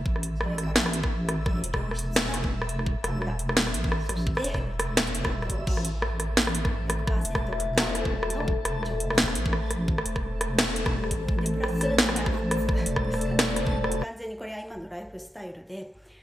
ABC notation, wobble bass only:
X:1
M:4/4
L:1/8
Q:"Swing 16ths" 1/4=171
K:Am
V:1 name="Wobble bass" clef=bass
A,,,8- | A,,, E,,,6- E,,, | z E,,,4 A,,,2 A,,,- | A,,, E,,,6 G,,, |
A,,,8- | A,,, E,,,6- E,,, | z E,,,4 A,,,2 A,,,- | A,,, E,,,6 A,,, |
A,,,8- | A,,, E,,,6- E,,, |]